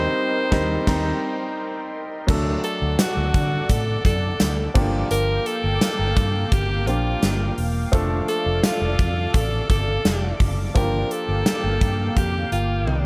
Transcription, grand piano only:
Already playing: G3 C4 D#4 A#4
0.51 G3 C4 D#4 A#4
0.87 G3 C4 D#4 A#4
2.27 F#3 A3 D4 A4
4.74 F3 A#3 D4 G4
6.87 F3 A#3 D4 G4
7.92 F3 A3 D4 A4
10.74 F3 A#3 D4 G4

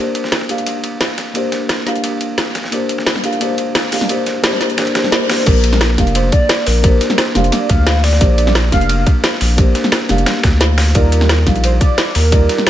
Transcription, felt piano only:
Already playing: A#3 D4
0.00 G4 C5
0.49 A#3 D4 G4 F5
1.34 A#3 D4 G4 C5
1.86 A#3 D4 G4 F5
2.71 A#3 D4 G4 C5
3.23 A#3 D4 G4 F5
3.39 A#3 D4 G4 C5
3.92 A#3 D4 G4 F5
4.08 A#3 D4 G4 C5
4.42 A#3 D4 G4 C5
4.76 A#3 D4 G4 C5
4.94 A#3 D4 G4 C5
5.11 A#3 D4 G4 C5
5.28 A#3 D4 G4 C5
5.45 A#3 D4 G4 C5
5.97 A#3 D4 G4 F5
6.82 A#3 D4 G4 C5
7.34 A#3 D4 G4 F5
8.20 A#3 D4 G4 C5
8.71 A#3 D4 G4 F5
9.56 A#3 D4 G4 C5
10.09 A#3 D4 G4 F5
10.94 G3 D#4 F4 D5
11.46 G3 D#4 F4 F5
12.31 G3 D#4 F4 D5

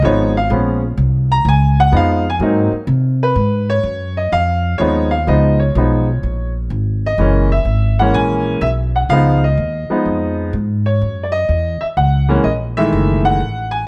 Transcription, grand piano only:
0.03 F3 G#3 B3 D#4 C#5
0.37 F5
0.50 F3 G#3 B3 C#4
1.32 A#5
1.49 G#5
1.80 F#5
1.92 F3 G#3 B3 D#4
1.97 F5
2.30 G#5
2.41 F#3 A#3 C4 D#4
3.23 B4
3.70 C#5
4.17 D#5
4.33 F5
4.78 F3 G#3 B3 D#4 C#5
5.11 F5
5.27 F3 G#3 B3 D#4 D#5
5.60 C#5
5.76 F3 G#3 B3 D#4
7.06 D#5
7.19 E3 G#3 A#3 C#4
7.52 E5
7.99 E3 G#3 A#3 C#4 F#5
8.14 G#5
8.62 E5
8.96 F#5
9.10 F3 G#3 B3 D#4 F5
9.44 D#5
9.90 F3 G#3 B3 D#4
10.86 C#5
11.23 D5
11.32 D#5
11.81 E5
11.97 F#5
12.29 E3 G#3 A#3 C#4
12.44 D#5
12.77 D#3 E3 G#3 A3 E5
13.25 F#5
13.71 G#5

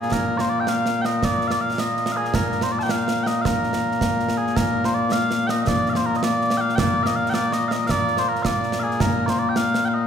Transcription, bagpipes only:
Already playing: A#2 A#3 G#4
0.13 A#4
0.37 C5 D5
0.49 D5
0.60 G5
0.68 F5
1.01 G5
1.06 D#5
1.24 D5
1.48 D5 F5
1.61 F5
1.80 D#5
2.12 F5
2.17 G#4
2.35 A#4
2.63 C5
2.72 D5
2.79 G5 A5
2.91 F5
3.23 D#5 G5
3.42 A#4 F5
4.38 G#4
4.57 A#4
4.85 C5
4.94 D5
5.12 F5
5.47 D#5 G5
5.61 D#5
5.68 D5
5.90 D5 F5
5.97 C5
6.06 A#4
6.16 D#5
6.24 D5
6.57 F5 G5
6.75 D5 G5
7.03 D#5 F5
7.16 F5
7.30 G5
7.34 D5
7.53 D#5
7.68 D#5 F5
7.87 D5 F5
8.19 C5
8.28 A#4
8.43 D5 F5
8.80 G#4 F5
9.01 A#4
9.26 C5 D5
9.39 D5
9.49 G5
9.56 F5
9.85 F5 G5
9.94 D#5

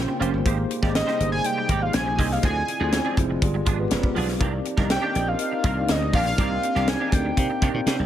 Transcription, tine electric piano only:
Already playing: A#3 C#4 F4 G4 A#4 C5
0.20 A#3 C#4 F4 G4 C5
0.45 A#3 D#4 G4 G#4 C5
0.82 A#3 D#4 G4 G#4 D#5
1.19 A#3 D#4 G4 G#4 C5
1.44 A#3 D#4 G4 G#4 D5
1.82 A#3 D#4 G4 G#4 C5
2.18 A#3 D#4 G4 G#4 D#5
2.43 C4 E4 F4 G#4 D5
2.80 C4 E4 F4 G#4 D5
3.17 C4 E4 F4 G#4 C5
3.42 B3 F4 G4 G#4 D5
3.78 B3 F4 G4 G#4 B4
3.91 D5
4.16 F5
4.40 C4 D#4 G4 A#4 D5
4.78 C4 D#4 G4 A#4 D#5
5.14 C4 D#4 G4 A#4 D5
5.39 C4 D#4 G4 A#4 D#5
5.76 C4 D#4 G4 A#4 D5
6.13 C4 D#4 G4 A#4 D5
6.38 C4 D#4 G4 A#4 D5
6.74 C4 D#4 G4 A#4 D5
7.12 C4 D#4 G4 A#4 D5
7.37 C4 D#4 G4 A#4 F5
7.74 C4 D#4 G4 A#4 D5

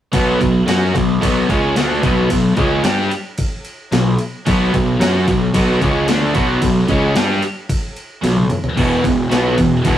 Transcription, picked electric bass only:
0.14 B1
0.41 B1
0.66 F#2
0.95 B1
1.22 B1
1.49 C#2
1.76 D2
2.04 B1
2.30 B1
2.57 C#2
2.84 G2
3.92 B1
4.47 B1
4.74 B1
5.00 F#2
5.28 B1
5.55 B1
5.82 C#2
6.08 D2
6.35 B1
6.62 B1
6.89 C#2
7.15 G2
8.23 B1
8.77 E1
9.05 E1
9.31 B1
9.58 E1
9.85 E1

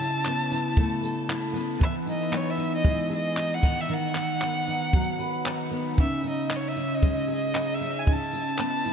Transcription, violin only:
Already playing: A5
1.83 E5
2.10 D#5
2.37 C#5
2.50 E5
2.75 D#5
3.15 D#5
3.54 F#5
3.81 E5
3.94 F#5
6.01 E5
6.29 D#5
6.56 C#5
6.68 E5
6.95 D#5
7.35 D#5
7.74 E5
7.99 G#5
8.13 A5

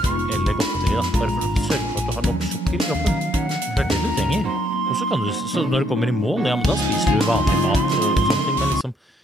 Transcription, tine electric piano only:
0.03 G#3 B3 D#4 F4
1.12 G#3 C4 D4 F4
2.22 F3 F#3 A#3 C#4
3.88 F3 A#3 C#4 F4
3.95 F#3
4.42 F#3 A#3 C4 D#4
5.53 B2 F#3 A3 C#4 D#4
6.64 F3 G#3 C4 D#4
6.93 D#3 G#3 C4 D#4
6.99 F3
7.47 F3 G#3 C4 E4
7.54 F4

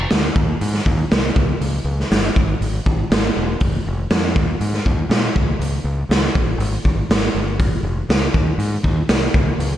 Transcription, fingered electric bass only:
0.12 D2
0.36 D#2
0.61 G#2
0.86 D#2
1.12 C2
1.36 C#2
1.60 C#2
1.84 C#2
2.11 G1
2.35 G#1
2.61 G#1
2.86 G#1
3.10 G#1
3.37 E1
3.61 F1
3.87 F1
4.11 F2
4.36 D#2
4.61 G#2
4.86 D#2
5.09 A#2
5.35 C#2
5.59 C#2
5.84 C#2
6.09 C#2
6.36 G#1
6.58 G#1
6.84 G#1
7.10 G#1
7.34 G1
7.60 F1
7.83 F1
8.09 C#2
8.34 D#2
8.58 G#2
8.83 D#2
9.09 C2
9.34 C#2
9.58 C#2

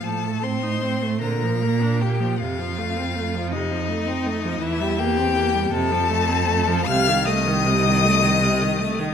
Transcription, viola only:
0.04 F3
0.23 A3
0.42 C4
0.62 D#4
0.82 C4
1.02 A3
1.22 D3
1.43 F3
1.63 A#3
1.82 D4
2.02 A#3
2.20 F3
2.40 C3
2.59 F3
2.78 A3
2.97 C4
3.16 A3
3.34 F3
3.52 C3
3.71 F3
3.89 A3
4.06 C4
4.26 A3
4.45 F3
4.61 E3
4.81 G3
4.99 A#3
5.17 C4
5.36 A#3
5.55 G3
5.73 C3
5.91 F3
6.10 A3
6.29 C4
6.48 A3
6.68 F3
6.88 C3
7.08 D#3
7.27 A3
7.47 D#3
7.66 C3
7.84 D#3
8.04 A3
8.22 D#3
8.41 C3
8.62 D#3
8.80 A3
8.99 D#3

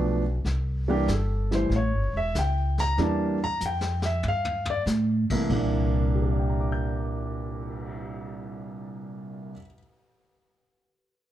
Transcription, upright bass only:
Already playing: B1
0.45 C2
1.07 G1
1.70 A1
1.92 G1
2.13 E1
2.35 C#2
2.98 E2
3.61 F2
4.24 G2
4.86 A2
5.30 muted upright bass stroke
5.50 C2

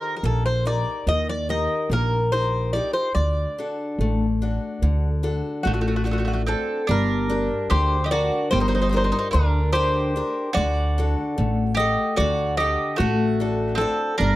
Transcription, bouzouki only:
Already playing: A#4
0.17 A#4
0.25 A4
0.46 C5
0.67 D5
1.08 D#5
1.29 D5
1.50 D#5
1.93 A#4
2.32 C5
2.73 D5
2.93 C5
3.15 D5
5.63 F#4
5.74 F#4
5.81 F#4
5.88 F#4
5.96 F#4
6.04 F#4
6.13 F#4
6.20 F#4
6.28 F#4
6.34 F#4
6.48 A4
6.91 A#4
7.71 C5
8.06 D#5
8.11 D5
8.51 C5
8.60 C5
8.68 C5
8.75 C5
8.81 C5
8.89 C5
8.97 C5
9.04 C5
9.12 C5
9.19 C5
9.33 A#4
9.73 C5
10.54 D5
11.77 D#5
12.17 D5
12.57 D#5
12.98 F#4
13.78 A4
14.18 A#4

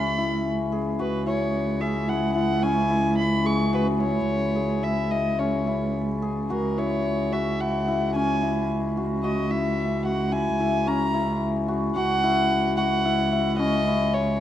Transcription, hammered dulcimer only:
Already playing: C#4 E4 F#4 G#4
0.18 E4
0.72 G#4
0.99 F#4
1.26 E4
1.81 G#4
2.08 E4
2.35 E4
2.63 C#4
2.90 E4
3.45 G#4
3.73 F#4
4.00 E4
4.55 G#4
4.83 E4
5.11 E4
5.39 C#4
5.67 E4
6.22 G#4
6.50 F#4
6.78 E4
7.32 F#4
7.60 E4
7.88 E4
8.15 C#4
8.43 E4
8.97 F#4
9.24 F#4
9.51 E4
10.05 F#4
10.32 E4
10.60 E4
10.87 C#4
11.14 E4
11.68 F#4
11.96 F#4
12.24 E4
12.78 F#4
13.05 E4
13.32 E4
13.59 C#4
13.87 E4

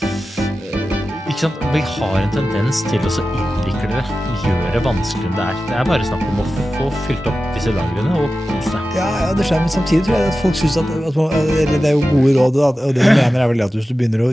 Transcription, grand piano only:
0.02 D4 E4 G4
0.37 D4 E4 G4
0.73 D4 E4 G4
0.90 D4 E4 G4
1.26 D3 D4 G4
1.61 B2 B3 B4
1.96 D3 D4 E4
2.32 A2 A3 A4
2.49 A2 A3 A4
2.84 C3 C4 E4
3.02 A2 A3 A4
3.38 C3 C4 D#4
3.56 C3 C4 D#4
3.74 B2 B3 B4
4.09 D3 D4 G4
4.43 B2 B3 B4
4.79 D3 D4 E4
5.15 A2 A3 A4
5.33 A2 A3 A4
5.68 C3 C4 E4
5.86 A2 A3 A4
6.21 C3 C4 D#4
6.38 C3 C4 D#4
6.56 B2 B3 B4
6.91 D3 D4 G4
7.27 B2 B3 B4
7.62 D3 D4 E4
7.97 A2 A3 A4
8.14 A2 A3 A4
8.49 C3 C4 E4
8.66 A2 A3 A4
9.02 C3 C4 D#4
9.20 C3 C4 D#4
9.37 B2 B3 B4
9.73 D3 D4 G4
10.08 B2 B3 B4
10.44 D3 D4 E4
10.79 A2 A3 A4
11.31 A3 C4 E4
11.49 A3 C4 E4
11.66 C4 D#4 F4
12.01 C4 D#4 F4
12.37 G3 A3 B3

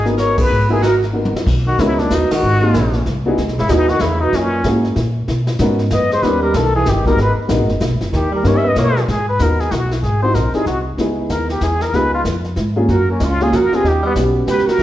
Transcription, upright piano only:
0.06 B3 D#4 F#4 A#4
0.69 B3 D#4 F#4 A#4
1.13 B3 D#4 F#4 A#4
1.78 B3 C#4 D#4 F#4 A#4
2.62 A#3 C4 D#4 F#4 G#4
3.26 B3 D#4 E4 F#4 G#4
3.69 B3 D#4 E4 F#4 G#4
4.65 A#3 C#4 E4 F#4 G#4
5.60 B3 C#4 D#4 F#4 A#4
6.23 B3 C#4 D#4 G4 A#4
7.06 G#3 B3 D#4 F#4 A#4
7.48 G#3 B3 D#4 F#4 A#4
8.44 G3 B3 C#4 D#4 A#4
9.40 B3 D#4 F#4 A#4
10.22 C4 D#4 E4 F#4
10.54 C4 D#4 E4 G#4
10.99 B3 D#4 E4 G#4
11.94 B3 D#4 F4 G#4
12.76 A#3 C#4 F4 G#4
13.41 A#3 C#4 F4 G#4
13.72 B3 C#4 F#4 G4
14.15 B3 C#4 F#4 G4

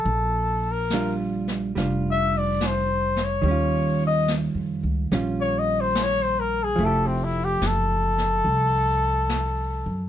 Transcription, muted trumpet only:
Already playing: A4
0.72 A#4
2.11 E5
2.38 D5
2.67 C5
3.24 C#5
4.07 D#5
5.41 C#5
5.59 D#5
5.81 C5
6.03 C#5
6.22 C5
6.40 A#4
6.64 G#4
6.85 A4
7.07 C4
7.24 E4
7.44 G4
7.67 A4

